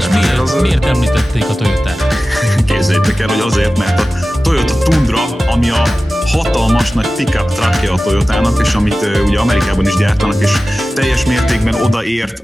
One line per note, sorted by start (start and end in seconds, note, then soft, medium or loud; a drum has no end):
0.00 1.63 F3 medium
0.00 1.63 C4 medium
0.00 5.36 D4 medium
0.00 0.13 D4 medium
0.00 1.63 G4 medium
0.00 1.61 A4 medium
0.00 0.12 A4 medium
0.00 0.11 C5 medium
0.00 open hi-hat medium
0.00 downlifter medium
0.00 shaker medium
0.12 0.48 F2 loud
0.12 0.23 D4 medium
0.12 0.24 A4 medium
0.12 0.24 C5 medium
0.12 0.32 F5 medium
0.12 clap medium
0.12 closed hi-hat medium
0.12 shaker medium
0.24 0.56 C4 medium
0.24 0.56 D4 medium
0.24 0.56 F4 medium
0.24 0.56 A4 medium
0.24 muted clean electric guitar stroke soft
0.24 kick loud
0.24 snare loud
0.24 clap loud
0.24 closed hi-hat medium
0.24 tambourine medium
0.24 shaker medium
0.36 muted clean electric guitar stroke soft
0.36 closed hi-hat medium
0.36 shaker medium
0.47 0.57 D5 medium
0.47 open hi-hat medium
0.47 tambourine medium
0.47 shaker medium
0.59 1.39 C2 loud
0.59 muted clean electric guitar stroke soft
0.59 closed hi-hat medium
0.59 shaker medium
0.71 muted clean electric guitar stroke soft
0.71 kick loud
0.71 closed hi-hat medium
0.71 shaker medium
0.83 1.14 C4 medium
0.83 1.14 D4 medium
0.83 0.93 D4 medium
0.83 1.14 F4 medium
0.83 1.15 A4 loud
0.83 0.94 A4 medium
0.83 0.94 C5 medium
0.83 0.93 C5 medium
0.83 closed hi-hat soft
0.83 shaker soft
0.94 muted clean electric guitar stroke soft
0.94 open hi-hat medium
0.94 tambourine soft
0.94 shaker medium
1.06 1.16 D5 medium
1.06 muted clean electric guitar stroke medium
1.06 closed hi-hat medium
1.06 shaker medium
1.18 muted clean electric guitar stroke soft
1.18 kick loud
1.18 snare medium
1.18 clap loud
1.18 closed hi-hat medium
1.18 tambourine medium
1.18 shaker medium
1.30 muted clean electric guitar stroke medium
1.30 closed hi-hat soft
1.30 shaker soft
1.41 1.65 C4 medium
1.41 1.58 D4 medium
1.41 1.65 D4 medium
1.41 1.65 F4 medium
1.41 1.65 A4 loud
1.41 1.53 A4 medium
1.41 1.52 C5 medium
1.41 open hi-hat medium
1.41 tambourine soft
1.41 shaker medium
1.53 muted clean electric guitar stroke medium
1.53 closed hi-hat medium
1.53 shaker medium
1.65 1.91 C2 loud
1.65 3.50 C3 medium
1.65 3.50 G3 medium
1.65 3.50 A3 medium
1.65 1.82 E4 medium
1.65 3.50 E4 medium
1.65 1.82 A4 loud
1.65 1.75 C5 loud
1.65 1.82 C5 medium
1.65 kick loud
1.65 closed hi-hat medium
1.65 tambourine medium
1.65 shaker medium
1.77 closed hi-hat medium
1.77 shaker medium
1.88 2.00 E4 medium
1.88 1.99 A4 medium
1.88 1.99 C5 medium
1.88 open hi-hat medium
1.88 shaker medium
2.00 2.35 C2 loud
2.00 2.10 E4 medium
2.00 2.11 A4 medium
2.00 2.11 C5 medium
2.00 2.19 D5 medium
2.00 clap medium
2.00 closed hi-hat medium
2.00 shaker medium
2.11 2.43 C4 medium
2.11 2.43 E4 medium
2.11 2.43 G4 medium
2.11 2.43 A4 medium
2.11 kick loud
2.11 snare loud
2.11 clap loud
2.11 closed hi-hat medium
2.11 tambourine medium
2.11 shaker medium
2.23 muted clean electric guitar stroke soft
2.23 closed hi-hat medium
2.23 shaker medium
2.35 2.45 D5 medium
2.35 open hi-hat medium
2.35 tambourine soft
2.35 shaker medium
2.47 3.26 G2 medium
2.47 muted clean electric guitar stroke soft
2.47 closed hi-hat medium
2.47 shaker medium
2.58 muted clean electric guitar stroke soft
2.58 kick loud
2.58 closed hi-hat medium
2.58 tambourine soft
2.58 shaker medium
2.70 3.02 C4 medium
2.70 3.02 E4 medium
2.70 2.81 E4 medium
2.70 3.02 G4 medium
2.70 3.02 A4 loud
2.70 2.81 A4 medium
2.70 2.82 C5 medium
2.70 2.80 C5 medium
2.70 closed hi-hat soft
2.70 shaker soft
2.82 muted clean electric guitar stroke soft
2.82 open hi-hat medium
2.82 tambourine soft
2.82 shaker medium
2.94 3.04 D5 medium
2.94 muted clean electric guitar stroke medium
2.94 closed hi-hat medium
2.94 shaker medium
3.05 muted clean electric guitar stroke medium
3.05 kick loud
3.05 snare loud
3.05 clap loud
3.05 closed hi-hat medium
3.05 tambourine medium
3.05 shaker medium
3.17 muted clean electric guitar stroke medium
3.17 closed hi-hat soft
3.17 shaker soft
3.29 3.52 C4 medium
3.29 3.46 E4 medium
3.29 3.53 E4 medium
3.29 3.53 G4 medium
3.29 3.40 A4 medium
3.29 3.53 C5 medium
3.29 3.39 C5 loud
3.29 open hi-hat medium
3.29 tambourine soft
3.29 shaker medium
3.41 muted clean electric guitar stroke soft
3.41 closed hi-hat medium
3.41 shaker medium
3.52 3.79 F2 loud
3.52 5.38 F3 medium
3.52 5.38 C4 medium
3.52 3.69 D4 medium
3.52 5.38 G4 medium
3.52 7.24 A4 medium
3.52 3.70 A4 medium
3.52 3.62 C5 loud
3.52 3.70 C5 loud
3.52 kick loud
3.52 closed hi-hat medium
3.52 tambourine medium
3.52 shaker medium
3.64 closed hi-hat medium
3.64 shaker medium
3.75 3.88 D4 medium
3.75 3.87 A4 medium
3.75 3.86 C5 medium
3.75 open hi-hat medium
3.75 tambourine soft
3.75 shaker medium
3.87 4.23 F2 loud
3.87 3.98 D4 medium
3.87 3.99 A4 medium
3.87 3.99 C5 medium
3.87 4.07 F5 medium
3.87 clap medium
3.87 closed hi-hat medium
3.87 shaker medium
3.99 4.31 C4 medium
3.99 4.31 D4 medium
3.99 4.31 F4 medium
3.99 4.31 A4 medium
3.99 kick loud
3.99 snare loud
3.99 clap loud
3.99 closed hi-hat medium
3.99 tambourine loud
3.99 shaker medium
4.11 muted clean electric guitar stroke soft
4.11 closed hi-hat medium
4.11 shaker medium
4.22 4.32 D5 medium
4.22 open hi-hat medium
4.22 tambourine soft
4.22 shaker medium
4.34 5.14 C2 medium
4.34 muted clean electric guitar stroke soft
4.34 closed hi-hat medium
4.34 shaker medium
4.46 muted clean electric guitar stroke soft
4.46 kick loud
4.46 closed hi-hat medium
4.46 shaker medium
4.57 4.89 C4 medium
4.57 4.89 D4 medium
4.57 4.68 D4 medium
4.57 4.89 F4 medium
4.57 4.89 A4 loud
4.57 4.69 A4 medium
4.57 4.69 C5 medium
4.57 4.67 C5 medium
4.57 closed hi-hat soft
4.57 shaker soft
4.69 muted clean electric guitar stroke soft
4.69 open hi-hat medium
4.69 tambourine medium
4.69 shaker medium
4.81 5.00 C5 medium
4.81 muted clean electric guitar stroke medium
4.81 closed hi-hat medium
4.81 shaker medium
4.93 muted clean electric guitar stroke medium
4.93 kick loud
4.93 snare medium
4.93 clap loud
4.93 closed hi-hat medium
4.93 tambourine medium
4.93 shaker medium
5.05 muted clean electric guitar stroke medium
5.05 closed hi-hat soft
5.05 shaker soft
5.16 5.40 C4 medium
5.16 5.33 D4 medium
5.16 5.40 D4 medium
5.16 5.40 F4 medium
5.16 5.40 A4 loud
5.16 5.28 A4 loud
5.16 5.27 C5 loud
5.16 open hi-hat medium
5.16 tambourine soft
5.16 shaker medium
5.28 muted clean electric guitar stroke soft
5.28 closed hi-hat medium
5.28 shaker medium
5.40 5.66 D2 loud
5.40 7.26 D3 medium
5.40 7.26 F3 medium
5.40 11.95 D4 medium
5.40 5.57 F4 medium
5.40 5.57 A4 loud
5.40 5.49 C5 loud
5.40 7.26 E5 medium
5.40 5.57 E5 loud
5.40 kick loud
5.40 closed hi-hat medium
5.40 tambourine medium
5.40 shaker medium
5.52 closed hi-hat medium
5.52 shaker medium
5.63 5.75 F4 medium
5.63 5.74 A4 medium
5.63 5.74 E5 medium
5.63 open hi-hat medium
5.63 tambourine soft
5.63 shaker soft
5.75 6.10 D2 loud
5.75 5.85 F4 medium
5.75 5.86 A4 medium
5.75 5.94 D5 medium
5.75 5.87 E5 medium
5.75 clap medium
5.75 closed hi-hat medium
5.75 shaker medium
5.87 6.18 D4 medium
5.87 6.18 E4 medium
5.87 6.19 F4 medium
5.87 6.19 A4 medium
5.87 kick loud
5.87 snare loud
5.87 clap loud
5.87 closed hi-hat medium
5.87 tambourine loud
5.87 shaker medium
5.98 muted clean electric guitar stroke soft
5.98 closed hi-hat medium
5.98 shaker medium
6.10 6.20 D5 medium
6.10 open hi-hat medium
6.10 tambourine soft
6.10 shaker medium
6.22 7.01 A1 medium
6.22 muted clean electric guitar stroke soft
6.22 closed hi-hat medium
6.22 shaker medium
6.33 muted clean electric guitar stroke soft
6.33 kick loud
6.33 closed hi-hat medium
6.33 tambourine soft
6.33 shaker medium
6.45 6.77 D4 medium
6.45 6.77 E4 medium
6.45 6.77 F4 medium
6.45 6.56 F4 medium
6.45 6.56 A4 medium
6.45 6.77 A4 medium
6.45 6.55 C5 medium
6.45 6.57 E5 medium
6.45 closed hi-hat soft
6.45 shaker soft
6.57 muted clean electric guitar stroke soft
6.57 open hi-hat medium
6.57 tambourine medium
6.57 shaker medium
6.69 6.79 D5 medium
6.69 muted clean electric guitar stroke medium
6.69 closed hi-hat medium
6.69 shaker medium
6.80 muted clean electric guitar stroke soft
6.80 kick loud
6.80 snare medium
6.80 clap loud
6.80 closed hi-hat medium
6.80 tambourine medium
6.80 shaker medium
6.92 muted clean electric guitar stroke soft
6.92 closed hi-hat soft
6.92 shaker soft
7.04 7.27 D4 medium
7.04 7.27 E4 medium
7.04 7.21 F4 loud
7.04 7.28 F4 medium
7.04 7.15 A4 loud
7.04 7.28 A4 loud
7.04 7.14 E5 loud
7.04 open hi-hat medium
7.04 tambourine medium
7.04 shaker medium
7.15 muted clean electric guitar stroke soft
7.15 closed hi-hat medium
7.15 shaker medium
7.27 7.54 F2 loud
7.27 9.13 F3 medium
7.27 9.13 C4 medium
7.27 7.44 D4 medium
7.27 9.13 G4 medium
7.27 9.13 A4 medium
7.27 7.45 A4 medium
7.27 7.37 C5 loud
7.27 7.45 C5 loud
7.27 kick loud
7.27 closed hi-hat medium
7.27 tambourine medium
7.27 shaker medium
7.39 closed hi-hat medium
7.39 shaker medium
7.51 7.63 D4 medium
7.51 7.62 A4 medium
7.51 7.61 C5 medium
7.51 open hi-hat medium
7.51 tambourine soft
7.51 shaker medium
7.62 7.98 F2 loud
7.62 7.73 D4 medium
7.62 7.74 A4 medium
7.62 7.74 C5 medium
7.62 7.82 F5 medium
7.62 clap medium
7.62 closed hi-hat medium
7.62 shaker medium
7.74 8.06 C4 medium
7.74 8.06 D4 medium
7.74 8.06 F4 medium
7.74 8.06 A4 medium
7.74 kick loud
7.74 snare loud
7.74 clap loud
7.74 closed hi-hat medium
7.74 tambourine medium
7.74 shaker medium
7.86 muted clean electric guitar stroke medium
7.86 closed hi-hat medium
7.86 shaker medium
7.98 8.08 D5 medium
7.98 open hi-hat medium
7.98 tambourine medium
7.98 shaker medium
8.09 8.88 C2 medium
8.09 muted clean electric guitar stroke soft
8.09 closed hi-hat medium
8.09 shaker medium
8.21 muted clean electric guitar stroke medium
8.21 kick loud
8.21 closed hi-hat medium
8.21 tambourine soft
8.21 shaker medium
8.32 8.64 C4 medium
8.32 8.64 D4 medium
8.32 8.43 D4 medium
8.32 8.64 F4 medium
8.32 8.65 A4 loud
8.32 8.44 A4 medium
8.32 8.44 C5 medium
8.32 8.43 C5 medium
8.32 closed hi-hat soft
8.32 shaker soft
8.44 muted clean electric guitar stroke soft
8.44 open hi-hat medium
8.44 tambourine medium
8.44 shaker medium
8.56 8.66 D5 medium
8.56 muted clean electric guitar stroke soft
8.56 closed hi-hat medium
8.56 shaker medium
8.68 muted clean electric guitar stroke medium
8.68 kick loud
8.68 snare medium
8.68 clap loud
8.68 closed hi-hat medium
8.68 tambourine medium
8.68 shaker medium
8.79 muted clean electric guitar stroke soft
8.79 closed hi-hat soft
8.79 shaker soft
8.91 9.15 C4 medium
8.91 9.08 D4 medium
8.91 9.15 D4 medium
8.91 9.15 F4 medium
8.91 9.15 A4 loud
8.91 9.03 A4 medium
8.91 9.02 C5 medium
8.91 open hi-hat medium
8.91 tambourine soft
8.91 shaker medium
9.03 muted clean electric guitar stroke medium
9.03 closed hi-hat medium
9.03 shaker medium
9.15 9.41 C2 loud
9.15 11.95 C3 medium
9.15 11.95 G3 medium
9.15 11.95 A3 medium
9.15 9.32 E4 medium
9.15 11.95 E4 medium
9.15 9.32 A4 loud
9.15 9.24 C5 loud
9.15 9.32 C5 loud
9.15 kick loud
9.15 closed hi-hat medium
9.15 tambourine medium
9.15 shaker medium
9.27 closed hi-hat medium
9.27 shaker medium
9.38 9.50 E4 medium
9.38 9.49 A4 medium
9.38 9.48 C5 medium
9.38 open hi-hat medium
9.38 tambourine soft
9.38 shaker medium
9.50 9.85 C2 loud
9.50 9.60 E4 medium
9.50 9.61 A4 medium
9.50 9.61 C5 medium
9.50 9.69 D5 medium
9.50 clap medium
9.50 closed hi-hat medium
9.50 shaker medium
9.61 9.93 C4 medium
9.61 9.93 E4 medium
9.61 9.93 G4 medium
9.61 9.93 A4 medium
9.61 muted clean electric guitar stroke soft
9.61 kick loud
9.61 snare loud
9.61 clap loud
9.61 closed hi-hat medium
9.61 tambourine medium
9.61 shaker medium
9.73 muted clean electric guitar stroke soft
9.73 closed hi-hat medium
9.73 shaker medium
9.85 9.95 D5 medium
9.85 open hi-hat medium
9.85 tambourine soft
9.85 shaker medium
9.97 10.76 G2 medium
9.97 muted clean electric guitar stroke soft
9.97 closed hi-hat medium
9.97 shaker medium
10.08 muted clean electric guitar stroke soft
10.08 kick loud
10.08 closed hi-hat medium
10.08 tambourine soft
10.08 shaker medium
10.20 10.52 C4 medium
10.20 10.52 E4 medium
10.20 10.31 E4 medium
10.20 10.52 G4 medium
10.20 10.52 A4 loud
10.20 10.31 A4 medium
10.20 10.32 C5 medium
10.20 10.30 C5 medium
10.20 closed hi-hat soft
10.20 shaker soft
10.32 muted clean electric guitar stroke soft
10.32 open hi-hat medium
10.32 tambourine soft
10.32 shaker medium
10.44 10.53 D5 medium
10.44 muted clean electric guitar stroke soft
10.44 closed hi-hat medium
10.44 shaker medium
10.55 muted clean electric guitar stroke soft
10.55 kick loud
10.55 snare medium
10.55 clap loud
10.55 closed hi-hat medium
10.55 tambourine medium
10.55 shaker medium
10.67 10.77 E4 medium
10.67 10.78 A4 medium
10.67 10.79 C5 medium
10.67 closed hi-hat soft
10.67 shaker soft
10.78 11.17 C4 medium
10.78 10.96 E4 medium
10.78 11.17 E4 medium
10.78 11.17 G4 medium
10.78 11.17 A4 loud
10.78 10.90 A4 medium
10.78 10.89 C5 medium
10.78 open hi-hat medium
10.78 tambourine medium
10.78 shaker medium
10.90 muted clean electric guitar stroke medium
10.90 closed hi-hat medium
10.90 shaker medium
11.02 11.29 C2 loud
11.02 11.19 E4 medium
11.02 11.20 A4 medium
11.02 11.12 C5 loud
11.02 11.20 C5 loud
11.02 kick loud
11.02 closed hi-hat medium
11.02 tambourine medium
11.02 shaker medium
11.14 closed hi-hat medium
11.14 shaker medium
11.25 11.37 E4 medium
11.25 11.37 A4 medium
11.25 11.36 C5 medium
11.25 open hi-hat medium
11.25 tambourine soft
11.25 shaker medium
11.37 11.73 C2 loud
11.37 11.48 E4 medium
11.37 11.48 A4 medium
11.37 11.49 C5 medium
11.37 11.57 E5 medium
11.37 clap medium
11.37 closed hi-hat medium
11.37 shaker medium
11.49 11.81 C4 medium
11.49 11.81 E4 medium
11.49 11.81 G4 medium
11.49 11.81 A4 medium
11.49 kick loud
11.49 snare loud
11.49 clap loud
11.49 closed hi-hat medium
11.49 tambourine medium
11.49 shaker medium
11.61 muted clean electric guitar stroke medium
11.61 closed hi-hat medium
11.61 shaker medium
11.73 11.82 D5 medium
11.73 open hi-hat medium
11.73 tambourine soft
11.73 shaker medium
11.84 11.95 G2 medium
11.84 muted clean electric guitar stroke soft
11.84 closed hi-hat medium
11.84 shaker medium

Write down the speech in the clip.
Tehát miért, az, miért említették a Toyotát? Képzeljétek el, hogy azért, mert a Toyota Tundra, ami a hatalmas nagy pickup truckja a Toyotának, és amit ugye Amerikában is gyártanak, és teljes mértékben odaért,